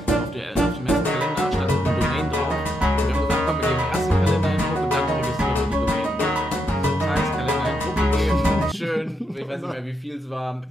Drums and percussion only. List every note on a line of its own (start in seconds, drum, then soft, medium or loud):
0.08 low bongo loud
0.08 high conga loud
0.08 high timbale medium
0.08 maracas medium
0.56 low bongo loud
0.56 high conga loud
0.56 high timbale medium
0.56 maracas medium
0.89 low bongo loud
0.89 high conga loud
0.89 high timbale medium
0.89 maracas loud
1.05 cowbell loud
1.05 high conga soft
1.05 maracas medium
1.21 high conga soft
1.21 low agogo loud
1.21 maracas soft
1.37 cowbell medium
1.37 high conga loud
1.37 low agogo medium
1.37 maracas medium
1.53 cowbell medium
1.53 high conga soft
1.53 maracas soft
1.69 cowbell loud
1.69 high conga soft
1.69 low conga loud
1.69 low agogo loud
1.69 maracas medium
1.85 cowbell medium
1.85 high conga soft
1.85 low conga medium
1.85 maracas soft
2.01 cowbell medium
2.01 high conga medium
2.01 low agogo medium
2.01 maracas medium
2.18 high conga soft
2.18 maracas soft
2.33 cowbell loud
2.33 high conga soft
2.33 low agogo loud
2.33 maracas medium
2.49 high conga soft
2.49 maracas soft
2.65 cowbell medium
2.65 high conga medium
2.65 low agogo medium
2.65 maracas medium
2.82 high conga soft
2.82 low agogo loud
2.82 maracas soft
2.98 cowbell loud
2.98 high conga soft
2.98 maracas medium
3.14 high conga soft
3.14 low agogo medium
3.14 maracas soft
3.30 cowbell medium
3.30 high conga medium
3.30 low agogo loud
3.30 maracas medium
3.47 maracas soft
3.62 cowbell loud
3.62 high conga soft
3.62 maracas medium
3.78 high conga soft
3.78 low agogo loud
3.78 maracas soft
3.94 cowbell medium
3.94 high conga loud
3.94 low agogo medium
3.94 maracas medium
4.10 cowbell medium
4.10 high conga soft
4.10 maracas soft
4.26 cowbell loud
4.26 high conga soft
4.26 low conga medium
4.26 low agogo loud
4.26 maracas medium
4.43 cowbell medium
4.43 high conga soft
4.43 low conga medium
4.43 maracas soft
4.59 cowbell medium
4.59 high conga medium
4.59 low agogo medium
4.59 maracas medium
4.75 high conga soft
4.75 maracas soft
4.91 cowbell loud
4.91 high conga soft
4.91 low agogo loud
4.91 maracas medium
5.07 high conga soft
5.07 maracas soft
5.23 cowbell medium
5.23 high conga medium
5.23 low agogo medium
5.23 maracas medium
5.39 high conga soft
5.39 low agogo loud
5.39 maracas soft
5.55 cowbell loud
5.55 high conga soft
5.55 maracas medium
5.71 high conga soft
5.71 low agogo medium
5.71 maracas soft
5.87 cowbell medium
5.87 high conga medium
5.87 low agogo loud
5.87 maracas medium
6.04 maracas soft
6.19 cowbell loud
6.19 high conga soft
6.19 maracas medium
6.36 high conga soft
6.36 low agogo loud
6.36 maracas soft
6.51 cowbell medium
6.51 high conga loud
6.51 low agogo medium
6.51 maracas medium
6.67 cowbell medium
6.67 high conga soft
6.67 maracas soft
6.83 cowbell loud
6.83 high conga soft
6.83 low conga loud
6.83 low agogo loud
6.83 maracas medium
6.99 cowbell medium
6.99 high conga soft
6.99 maracas soft
7.16 cowbell medium
7.16 high conga medium
7.16 low timbale medium
7.16 low agogo medium
7.16 maracas medium
7.32 high conga soft
7.32 maracas soft
7.48 cowbell loud
7.48 high conga soft
7.48 low agogo loud
7.48 maracas medium
7.65 high conga soft
7.65 maracas soft
7.81 cowbell medium
7.81 high conga medium
7.81 low agogo medium
7.81 maracas medium
7.97 high conga soft
7.97 low agogo loud
7.97 maracas soft
8.12 cowbell loud
8.12 high conga soft
8.12 maracas medium
8.29 high conga soft
8.29 low agogo medium
8.29 maracas soft
8.45 cowbell medium
8.45 high conga medium
8.45 low timbale medium
8.45 low agogo loud
8.45 maracas medium
8.61 high conga medium
8.61 maracas soft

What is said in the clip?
Auf, der, auf dem ersten Kalender stand eine Domain drauf und wir haben gesagt, komm, wir geben erst den Kalender in Druck und dann registrieren wir die Domain und machen alles. Das heißt, Kalender in Druck gegeben, schön, ich weiß nicht mehr, wie viel es war,